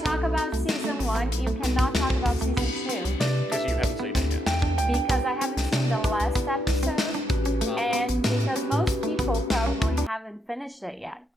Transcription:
<<
  \new Staff \with { instrumentName = "Grand piano" } { \time 4/4 \key c \lydian \tempo 4 = 95 fis''2. r4 | r4 d''8 e''4. g''8 g''8~ | g''4 r2. | r1 | }
  \new Staff \with { instrumentName = "Tine electric piano" } { \time 4/4 \key c \lydian <c' d' dis' fis' a'>4 r4. <c' dis' fis' b'>8 <c' e' fis' a'>4 | <d' e' g' b'>8 r8 <d' e' g' b'>8 <d' e' g' a'>4 r4. | <d' e' g' b'>8 r8 <d' e' g' d''>8 <d' e' g' b'>4 r4 <cis' fis' g' b'>8~ | <cis' fis' g' b'>8 r8 <cis' fis' g' b'>8 <cis' fis' g' b'>4 r4 <c' e' fis' b'>8 | }
  \new Staff \with { instrumentName = "Clean electric guitar" } { \time 4/4 \key c \lydian b16 r8 a16 r16 a16 r16 b16 r16 a16 r16 b16 r16 c'16 r16 a16 | b16 r16 c'16 r8. d'16 r8 b16 c'16 r8 d'16 r16 d'16 | b16 r16 c'16 r8. d'16 r16 b16 r8 c'16 r16 d'16 r16 cis'16 | a16 r16 b16 r8. cis'16 r8 a16 b16 r8 cis'16 r16 d'16 | }
  \new Staff \with { instrumentName = "Sub bass" } { \clef bass \time 4/4 \key c \lydian b,,8. c,16 r8 a,,8 b,,8 c,8 d,16 c,16 d,16 cis,16 | c,16 r8 c,16 c8 r16 c,16 r8 d,8 e,8 cis,8 | c,16 r8 c,16 c8 r16 c,16 r8 c,8 r8 a,,8~ | a,,16 r8 a,,16 a,8 r16 a,16 r8 a,,8 b,,8 d,8 | }
  \new DrumStaff \with { instrumentName = "Drums" } \drummode { \time 4/4 <hh bd>8 hh16 hh16 <hh sn>16 hh16 hho16 hh16 hh16 hh16 <hh sn>16 <hh bd>16 <hh sn>16 bd16 <hho bd>16 hh16 | <cymc bd>8 hh16 hh16 <hh sn>8 hh16 hh16 <hh bd>8 <hh bd sn>16 hh16 <hh sn>16 bd16 hh16 hh16 | <hh bd>8 hh16 <hh sn>16 <hh sn>8 <hh bd>16 hh16 <hh bd>8 <hh bd sn>16 hh16 <hh sn>16 hh16 <hh bd>16 hh16 | hh16 hh16 hh16 hh16 <hh sn>16 hh16 hh16 hh16 <hh bd>16 hh16 <hh bd>16 hh16 <hh sn>8 <hh bd>16 hh16 | }
>>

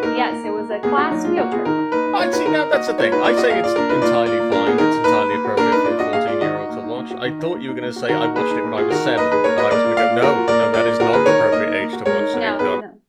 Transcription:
<<
  \new Staff \with { instrumentName = "Grand piano" } { \time 6/8 \key ees \minor \tempo 4. = 75 <ees' bes'>4. <ces' aes'>16 <bes ges'>16 <ges ees'>16 <aes f'>16 <bes ges'>16 <ces' aes'>16 | <ees' bes'>8 <ees' ces''>8 <f' des''>16 <ees' ces''>16 <ees' bes'>8 <ges' ees''>8 <f' des''>16 <ees' ces''>16 | <f' d''>16 <ges' ees''>16 <aes' f''>16 <f' d''>16 <d' bes'>16 <ees' ces''>16 <f' d''>8 <f' d''>8 <d' bes'>16 <ces' aes'>16 | <ees' bes'>8 <ees' ces''>4 <d' bes'>16 <ees' ces''>16 <f' d''>16 <ges' ees''>16 <aes' f''>16 <f' d''>16 |
<ges' ees''>2~ <ges' ees''>8 r8 | <ges' bes'>8 <aes' ces''>8. <f' aes'>16 <ges' bes'>8 <ces'' ees''>16 <aes' ces''>16 <bes' des''>16 <ces'' ees''>16 | <bes' d''>8 <d'' f''>8 <ges' bes'>8 <bes' d''>8 <bes' d''>8 <ges' bes'>16 <aes' ces''>16 | <bes' des''>8 <bes' ees''>4 <bes' des''>4 <aes' ces''>8 | }
  \new Staff \with { instrumentName = "Grand piano" } { \time 6/8 \key ees \minor bes16 ees'16 bes16 ees'16 bes16 ges'16 bes16 d'16 bes16 d'16 r16 f'16 | ees16 ees'16 bes16 ees'16 bes16 ges'16 ees16 ees'16 bes16 ees'16 bes16 ges'16 | bes16 f'16 bes16 r16 bes16 f'16 bes16 bes16 r16 bes16 f'16 bes16 | ees16 ees'16 bes16 ees'16 bes16 ges'16 bes16 d'16 bes16 d'16 bes16 aes'16 |
ees16 ees'16 bes16 ees'16 bes16 ges'16 ees16 ees'16 bes16 ees'16 bes16 ges'16 | ees16 ees'16 bes16 ees'16 bes16 ges'16 ees16 ees'16 bes16 ees'16 bes16 ges'16 | bes16 f'16 bes16 f'16 bes16 f'16 bes16 bes16 f'16 bes16 f'16 bes16 | ees16 ees'16 bes16 ees'16 bes16 ges'16 aes16 ees'16 ces'16 ees'16 ces'16 ges'16 | }
>>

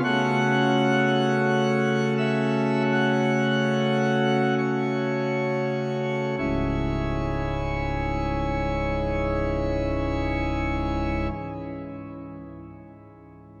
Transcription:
<<
  \new Staff \with { instrumentName = "Pipe organ" } { \time 4/4 \key cis \minor \tempo 4 = 33 fis''4. e''8 fis''4 cis''4 | <cis,, cis, gis, e gis cis' e' cis''>1 | }
  \new Staff \with { instrumentName = "Pipe organ" } { \time 4/4 \key cis \minor <cis a cis' fis'>1 | r1 | }
>>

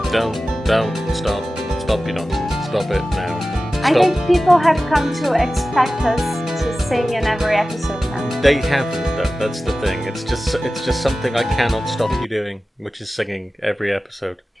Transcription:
<<
  \new Staff \with { instrumentName = "Flute" } { \time 4/4 \key a \minor \tempo 4 = 98 c'''16 a''16 e''16 c''16 b'16 g'16 r2 r16 gis''16 | a''16 d''16 f''16 a''16 gis''16 a''16 g''16 fis''16 f''16 a'16 d''16 f''16 e''8 r8 | r8. g''16 gis''16 f''16 gis''16 a''16 gis''16 f''16 e''16 dis''16 d''16 b'16 r8 | r4 r16 dis''16 e''16 e''2~ e''16~ |
e''16 r2 r16 gis''8 a''8 b''8 | }
  \new Staff \with { instrumentName = "Cavaquinho" } { \time 4/4 \key a \minor <g' c'' e'' a''>16 <c'' e'' a''>16 r16 <c'' e'' a''>8 <c'' e'' a''>16 <g' c'' e'' a''>16 <c'' e'' a''>16 <g' c'' e'' a''>16 <c'' e'' a''>16 <g' c'' e'' a''>16 <c'' e'' a''>8 <c'' e'' a''>16 r16 <c'' e'' a''>16 | <d' a' d'' f''>16 <a' d'' f''>16 r16 <a' d'' f''>8 <a' d'' f''>16 <d' a' d'' f''>16 <a' d'' f''>16 <d' a' d'' f''>16 <a' d'' f''>16 <d' a' d'' f''>16 <a' d'' f''>8 <a' d'' f''>16 r16 <a' d'' f''>16 | <e' gis' b' d''>16 <gis' b' d''>16 r16 <gis' b' d''>8 <gis' b' d''>16 <e' gis' b' d''>16 <gis' b' d''>16 <e' gis' b' d''>16 <gis' b' d''>16 <e' gis' b' d''>16 <gis' b' d''>8 <gis' b' d''>16 r16 <gis' b' d''>16 | <e' gis' b' d''>16 <gis' b' d''>16 r16 <gis' b' d''>8 <gis' b' d''>16 <e' gis' b' d''>16 <gis' b' d''>16 <e' gis' b' d''>16 <gis' b' d''>16 <e' gis' b' d''>16 <gis' b' d''>8 <gis' b' d''>16 r16 <gis' b' d''>16 |
<a' b' c'' a''>16 <b' c'' a''>16 r16 <b' c'' a''>8 <b' c'' a''>16 <a' b' c'' a''>16 <b' c'' a''>16 <a' b' c'' a''>16 <b' c'' a''>16 <a' b' c'' a''>16 <b' c'' a''>8 <b' c'' a''>16 r16 <b' c'' a''>16 | }
  \new Staff \with { instrumentName = "Nylon-string guitar" } { \time 4/4 \key a \minor << { <a c' g'>8 <a c' g'>8. <a c' g'>8 <a c' g'>16 <a c' g'>8 <a c' g'>8. <a c' g'>8 <f a d'>16~ | <f a d'>8 <f a d'>8. <f a d'>8 <f a d'>16 <f a d'>16 r16 <f a d'>8. <f a d'>8 <b d' gis'>16~ | <b d' gis'>8 <b d' gis'>8. <b d' gis'>8 <b d' gis'>16 <b d' gis'>8 <b d' gis'>8. <b d' gis'>8 <b d' gis'>16 | <b d' gis'>16 r16 <b d' gis'>8 r16 <b d' gis'>8 <b d' gis'>16 <b d' gis'>16 r16 <b d' gis'>8 r16 <b d' gis'>8 <c' e' b'>16~ |
<c' e' b'>8 <c' e' b'>8 r16 <c' e' b'>8 <c' e' b'>16 <c' e' b'>8 <c' e' b'>8. <c' e' b'>8 <a c' f'>16 | } \\ { e4 e4 e4 e4 | d4 a,4 d4 a,4 | e4 b,4 e4 b,4 | e4 b,4 e4 b,4 |
a4 e4 a4 e4 | } >> }
  \new Staff \with { instrumentName = "Nylon-string guitar" } { \clef bass \time 4/4 \key a \minor e,4 e8. e16 e,8. e,16 e,8. c16 | d4 a,8. a,16 d8. d16 d8. d16 | e4 b,8. b,16 e8. e16 gis,16 b,16 d16 e16 | e4 b,8. b,16 e8. e16 e8. b,16 |
a,4 e8. e16 a,8. a,16 a,8. c16 | }
  \new DrumStaff \with { instrumentName = "Drums" } \drummode { \time 4/4 <hh bd ss>16 hh16 <hh ss>16 bd16 <hh bd ss>8 <hh ss>16 <hh bd>16 <hh bd ss>16 hh16 <hh ss>16 <hh bd>16 <hh bd ss>8 hh16 <bd ss>16 | <hh bd ss>8 <hh ss>16 <hh bd>16 <hh bd ss>16 hh16 <hh ss>16 <hh bd>16 <hh bd ss>16 hh16 <hh ss>16 <hh bd>16 <hh bd ss>16 hh16 hh16 <hh bd ss>16 | <hh bd ss>16 hh16 <hh ss>16 bd16 <hh bd ss>8 <hh ss>16 <hh bd>16 <hh bd ss>16 hh16 <hh ss>16 <hh bd>16 <hh bd ss>8 hh16 <bd ss>16 | <hh bd ss>8 <hh ss>16 <hh bd>16 <hh bd ss>16 hh16 <hh ss>16 <hh bd>16 <hh bd ss>16 hh16 <hh ss>16 <hh bd>16 <hh bd ss>16 hh16 hh16 <hh bd ss>16 |
<hh bd ss>16 hh16 <hh ss>16 bd16 <hh bd ss>8 <hh ss>16 <hh bd>16 <hh bd ss>16 hh16 <hh ss>16 <hh bd>16 <hh bd ss>8 hh16 <bd ss>16 | }
>>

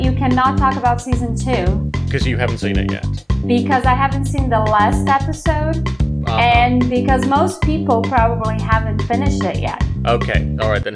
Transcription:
<<
  \new Staff \with { instrumentName = "Fingered electric bass" } { \clef bass \time 4/4 \key f \lydian \tempo 4 = 111 g,,8. g,8. g,,16 r16 f,,16 c,8. d,8 f,,8 | g,,8. g,8. g,,16 r16 c,16 g,8. a,,8 aes,,8 | g,,8. g,8. g,,16 r16 f,,16 c,8. d,8 f,,8 | g,,8. g,8. g,16 r16 c,16 g,8. a,,8 a,,8 |
g,,8. g,8. g,,16 r16 f,,16 c,8. d,8 f,,8 | }
  \new DrumStaff \with { instrumentName = "Drums" } \drummode { \time 4/4 <hh bd>8 <hh ss>16 hh16 <hh bd>16 ss16 hh16 hh16 <hh bd ss>8 hh16 <hh ss>16 <hh bd>8 <hh ss>16 hh16 | <hh bd>8 <hh ss>16 hh16 <hh bd>16 ss16 hh16 hh16 <hh bd ss>8 hh16 <hh ss>16 <hh bd>8 hh16 hh16 | <hh bd>8 <hh ss>16 hh16 <hh bd>16 ss16 hh16 hh16 <hh bd ss>8 hh16 <hh ss>16 <hh bd>8 <hh ss>16 hh16 | <hh bd>8 <hh ss>16 hh16 <hh bd>16 ss16 hh16 hh16 <hh bd ss>8 hh16 <hh ss>16 <hh bd>8 hh16 hh16 |
<hh bd>8 <hh ss>16 hh16 <hh bd>16 ss16 hh16 hh16 <hh bd ss>8 hh16 <hh ss>16 <hh bd>8 <hh ss>16 hh16 | }
>>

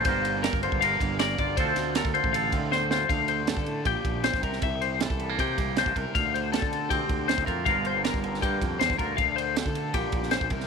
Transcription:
<<
  \new Staff \with { instrumentName = "Clean electric guitar" } { \time 4/4 \key d \minor \tempo 4 = 158 c''4 bes'8 c''8 f''4 d''8 d''8 | c''4 bes'8 c''8 f''4 c''8 c''8 | f''8 c''8 a'4 g'4 c''8 bes'8 | e''8 c''8 a'4 g'4 c''8 bes'8 |
f''8 c''8 a'4 g'4 c''8 bes'8 | f''8 c''8 bes'4 g'4 c''8 bes'8 | f''8 c''8 a'4 g'4 c''8 bes'8 | }
  \new Staff \with { instrumentName = "Clean electric guitar" } { \clef bass \time 4/4 \key d \minor << { <bes f' bes'>4 bes'8 f'8 bes'8 bes8 bes'8 f'8 | <c' f' a'>4 a'8 f'8 a'8 c'8 c''8 f'8 | r1 | r4. g16 bes4~ bes16 d'8 r8 |
r2 c'4. f'8 | <d bes f' bes'>2 bes4. f'8 | r1 | } \\ { <g, d>4. d4 d4. | d,4. d4 a,4. | d,4 g,8 a,8 bes,4. c8~ | c4 e4. c4 c8 |
d,4. d4. a,4 | g,4. d4. d4 | d,4. d8 bes,4. c8 | } >> }
  \new Staff \with { instrumentName = "Fingered electric bass" } { \clef bass \time 4/4 \key d \minor g,,4~ g,,16 g,,8 g,,8. g,,4 g,,8 | d,8 d,8. d,16 r16 a,,8. d,4. | d,4~ d,16 d8. bes,,16 r16 bes,,8. bes,,16 c,8 | c,4~ c,16 c,8. c8 c,8. c,16 c,16 r16 |
d,4~ d,16 d8. d,16 r16 d,8. d,16 f,8 | g,,4~ g,,16 g,,8. g,8 f,8 e,8 d,8 | d,4~ d,16 d8. bes,,16 r16 bes,,8. bes,,16 c,8 | }
  \new DrumStaff \with { instrumentName = "Drums" } \drummode { \time 4/4 <bd cymr>8 cymr8 <cymr sn>16 bd16 cymr16 bd16 cymr8 <bd cymr>8 <cymr sn>8 <bd cymr>8 | <bd cymr>8 <cymr sn>8 <cymr sn>16 bd16 cymr16 bd16 cymr8 <bd cymr>8 sn8 sn8 | <bd cymr>8 cymr8 <cymr sn>16 bd16 cymr8 <bd cymr>8 <bd cymr>8 <cymr sn>16 <bd sn>16 <bd cymr>16 sn16 | <bd cymr>8 cymr8 <cymr sn>16 bd16 cymr8 <bd cymr>8 <bd cymr>8 <cymr sn>16 bd16 <bd cymr>8 |
<bd cymr>8 cymr8 <cymr sn>16 bd16 cymr8 <bd cymr>8 <bd cymr>8 <cymr sn>16 bd16 <bd cymr>8 | <bd cymr>8 cymr8 <cymr sn>16 bd16 cymr16 sn16 <bd cymr>8 <bd cymr>8 <cymr sn>16 bd16 <bd cymr>8 | <bd cymr>8 cymr8 <cymr sn>16 bd16 cymr8 <bd cymr>8 <bd cymr>16 sn16 <cymr sn>16 bd16 <bd cymr>16 sn16 | }
>>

